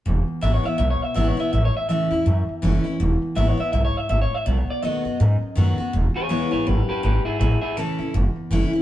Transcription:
0.06 E1 E2
0.28 muted upright bass stroke
0.41 G#1 E3 G#3 B3 E4 E5
0.54 C#5
0.63 B3 E4 E5, muted upright bass stroke
0.78 B1 B2 E5
0.90 C#5
1.01 E5, muted upright bass stroke
1.14 G#1 E3 G#3 B3 E4 E5
1.28 C#5
1.37 B3 E4 E5
1.53 A1 A2 E5
1.65 C#5
1.75 E5, muted upright bass stroke
1.89 C#2 E3 A3 C#4 E4 E5
2.11 E2 C#4 E4
2.26 E2 F#2
2.49 muted upright bass stroke
2.62 F#1 E3 A3 C#4 E4
2.84 C#4 E4, muted upright bass stroke
3.00 E1 E2
3.22 muted upright bass stroke
3.35 G#1 E3 G#3 B3 E4 E5
3.48 C#5
3.57 B3 E4 E5
3.72 B1 G#2 E5
3.85 C#5
3.95 E5, muted upright bass stroke
4.09 G#1 A2 E5
4.22 C#5
4.32 E5, muted upright bass stroke
4.46 B1 B2 D5
4.58 C#5
4.69 D5, muted upright bass stroke
4.82 D#2 D#3 A3 B3 F#4 D#5
5.05 F#2 B3 F#4
5.20 F#2 G#2
5.42 muted upright bass stroke
5.55 F#2 D#3 A3 B3 F#4
5.78 B3 F#4, muted upright bass stroke
5.93 E1 E2
6.16 G#4 C#5, muted upright bass stroke
6.29 E1 E3 G#3 B3 E4 G#4 C#5
6.51 G#1 B3 E4 G#4 C#5
6.66 G#1 F#2 G4 B4
6.89 G4 B4, muted upright bass stroke
7.03 G#1 G#2 G4 B4
7.25 E4 G#4, muted upright bass stroke
7.39 A1 A2 E4 G#4
7.62 E4 G#4, muted upright bass stroke
7.77 C#2 E3 A3 C#4 E4 A4
7.99 C#2 C#4 E4
8.14 F#1 E2
8.36 muted upright bass stroke
8.50 F#1 E3 A3 C#4 E4
8.72 C#4 E4, muted upright bass stroke

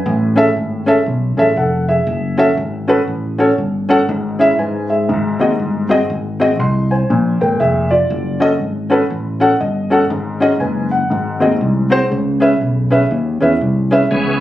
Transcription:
Already playing: B4 G#5
0.06 A1 A2
0.36 C#4 G#4 A4 E5
0.56 G#1
0.86 C#4 G#4 A4 E5
1.06 B1
1.37 A1 C#4 G#4 A4 E5
1.56 F1 A4 F#5
1.89 G#4 E5
2.07 F#1
2.38 C#4 F#4 A4 E5
2.57 G#1
2.88 C#4 F#4 A4 B4
3.08 A1
3.38 C#4 F#4 A4 C#5
3.58 G1
3.89 C#4 F#4 A4 F#5
4.09 G#1 G#2
4.39 C#4 E4 G#4 E5
4.59 G#2 B4 G#5
4.90 G#4 E5
5.09 G#1 G#2
5.39 D#2 C4 F#4 G#4 D#5
5.60 G1
5.89 C4 F#4 G#4 D#5
6.10 G#1
6.40 C4 F#4 G#4 D#5
6.60 C2 D#5 C6
6.91 C5 G#5
7.10 A#1 A#2
7.41 G#1 A#4 G5
7.60 F1 G#4 E5
7.91 F4 D5
8.10 F#1
8.40 C#4 F#4 A4 D#5
8.60 G#1
8.90 C#4 F#4 A4 B4
9.10 A1
9.40 C#4 F#4 A4 F#5
9.60 G1 D#5
9.90 C#4 F#4 A4 F#5
10.10 G#1 G#2
10.40 C#4 F#4 G#4 D#5
10.60 F#1 B4 G#5
10.91 F#5
11.10 G#1 G#2
11.40 D#2 C4 F#4 G#4 D#5
11.61 C2
11.90 C4 F#4 G#4 C5
12.10 C#2 C#3
12.40 C#4 G#4 B4 E5
12.61 B1
12.90 C#4 G#4 B4 E5
13.11 D#2
13.40 E2 C#4 G#4 B4 E5
13.61 C2
13.91 C#4 G#4 B4 E5
14.11 C#2 C#3 E3 B3 C#4 G#4

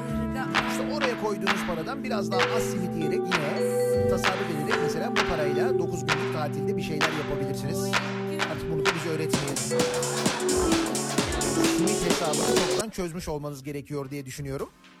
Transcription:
Already playing: C#3 A3 E4
0.56 clap
1.02 clap
1.49 clap
1.95 B2 G4
2.32 B4
2.41 B4, clap
3.01 F#4
3.33 clap
3.56 B4
3.71 B4
3.80 B4
3.94 B4
4.25 clap
4.72 A4, clap
5.18 clap
5.41 F#4
5.55 F#4
5.64 G3
6.10 clap
7.02 clap
7.95 clap
8.41 clap
8.87 clap
9.33 F#1 C#3 A3 F#4, kick, snare, closed hi-hat, riser, shaker
9.47 closed hi-hat
9.56 snare, open hi-hat, shaker
9.71 B4, closed hi-hat
9.79 B4, kick, snare, closed hi-hat, shaker
9.94 snare, closed hi-hat
10.03 open hi-hat, shaker
10.17 snare, closed hi-hat
10.26 kick, snare, closed hi-hat, shaker
10.40 F#4, closed hi-hat
10.49 F#1, open hi-hat, shaker
10.63 E4
10.72 E1, kick, snare, closed hi-hat, shaker
10.86 closed hi-hat
10.95 open hi-hat, shaker
11.09 snare, closed hi-hat
11.18 F#1, kick, snare, closed hi-hat, shaker
11.32 closed hi-hat
11.41 open hi-hat, shaker
11.55 F#1 E4, closed hi-hat
11.64 E4, kick, snare, closed hi-hat, shaker
11.78 closed hi-hat
11.87 open hi-hat, shaker
12.01 snare, closed hi-hat
12.10 kick, snare, closed hi-hat, shaker
12.25 closed hi-hat
12.33 F#1, open hi-hat, shaker
12.48 F#4, closed hi-hat
12.56 E1 F#4, kick, snare, closed hi-hat, shaker
12.71 snare, closed hi-hat

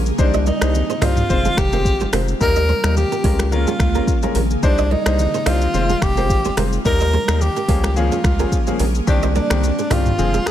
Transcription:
Already playing: A#1 C#3 A#3 G#4
0.06 shaker
0.18 C2 D#3 G3 C4 D4 D#4 C5, kick, shaker
0.34 C5 D#5, shaker
0.46 D#4 A#4 D5, high conga, shaker
0.61 C2 G3 D4 D#4 C5, finger snap, cross-stick, high conga, shaker
0.75 low conga, shaker
0.90 G#4 C5, shaker
1.01 C2 G3 D4 D#4 F4 C5 D#5, finger snap, cross-stick, mid tom, open hi-hat, high conga, shaker
1.17 mid tom, shaker
1.29 F1 C3 G#3 C4 F4 C5, kick, low conga, shaker
1.45 F4 G#4, high conga, shaker
1.57 F1 G4, finger snap, kick, cross-stick, high conga, shaker
1.72 G#3 C4 F4 G4 A#4 C5, shaker
1.85 G#1, kick, shaker
2.00 G#4 C5, high conga, shaker
2.13 F1 G#3 C4 F4 G4 A#4 C5, finger snap, cross-stick, open hi-hat, high conga, low conga, shaker
2.28 shaker
2.40 D#2 G3 A#3 D#4 A#4, kick, shaker
2.56 C5 D#5, shaker
2.69 G#4 C5, high conga
2.83 D#2 G3 A#3 D#4 A#4, finger snap, cross-stick, high conga, shaker
2.97 G4, low conga, shaker
3.12 G4 A#4, shaker
3.24 C#2 C#3 G#3 C#4 F4 G#4 A#4 C#5, kick, open hi-hat, high conga
3.39 finger snap, cross-stick, shaker
3.52 G#3 C#4 F4 A#4, low conga, shaker
3.67 F4 G#4, high conga, shaker
3.80 C#2, finger snap, kick, cross-stick, high conga, shaker
3.95 G#3 C#4 F4 G4 A#4, shaker
4.07 kick, shaker
4.22 G#3 C#4 F4 G#4 A#4 C5, high conga, shaker
4.35 A#1 G4 A#4, open hi-hat, high conga, low conga, shaker
4.50 shaker
4.63 C2 D#3 G3 C4 D4 D#4 C5, kick, shaker
4.78 C5 D#5, shaker
4.91 D#4 A#4 D5, high conga
5.06 C2 G3 D4 D#4 C5, finger snap, cross-stick, high conga, shaker
5.19 low conga, shaker
5.34 G#4 C5, shaker
5.46 C2 G3 D4 D#4 F4 C5 D#5, finger snap, cross-stick, open hi-hat, high conga
5.61 shaker
5.74 F1 C3 G#3 C4 F4 C5, low conga, shaker
5.89 F4 G#4, high conga, shaker
6.02 F1 G4, finger snap, kick, cross-stick, high conga, shaker
6.17 G#3 C4 F4 G4 A#4 C5, shaker
6.30 G#1, kick, shaker
6.45 G#4 C5, high conga, shaker
6.57 F1 G#3 C4 F4 G4 A#4 C5, finger snap, cross-stick, open hi-hat, high conga, low conga, shaker
6.73 shaker
6.85 D#2 G3 A#3 D#4 A#4, kick, shaker
7.00 C5 D#5, shaker
7.13 G#4 C5, high conga
7.28 D#2 G3 A#3 D#4 A#4, finger snap, cross-stick, high conga, shaker
7.41 G4, low conga, shaker
7.56 G4 A#4, shaker
7.68 C#2 C#3 F3 A#3 C#4 G#4 A#4 C#5, kick, open hi-hat, high conga
7.83 finger snap, cross-stick, shaker
7.96 F3 A#3 C#4 F4 G#4, low conga, shaker
8.12 F4 G#4, high conga, shaker
8.24 C#2, finger snap, kick, cross-stick, high conga, shaker
8.39 F3 A#3 C#4 G4 G#4 A#4, shaker
8.52 kick, shaker
8.67 F3 A#3 C#4 G#4 C5, high conga, shaker
8.79 A#1 G4 A#4, open hi-hat, high conga, low conga, shaker
8.95 shaker
9.07 C2 C3 D#3 C4 D4 G4, kick, shaker
9.22 C5 D#5, shaker
9.35 D4 A#4 D5, high conga, shaker
9.50 C2 D#3 C4 D4 G4, finger snap, cross-stick, high conga, shaker
9.63 low conga, shaker
9.79 G#4 C5, shaker
9.90 C2 D#3 C4 D4 F4 G4 C5 D#5, finger snap, cross-stick, mid tom, open hi-hat, high conga, shaker
10.05 mid tom, shaker
10.18 F1 F3 G#3 C4 F4 G#4, low conga, shaker
10.34 F4 G#4, high conga, shaker
10.46 G#4, finger snap, cross-stick, high conga, shaker

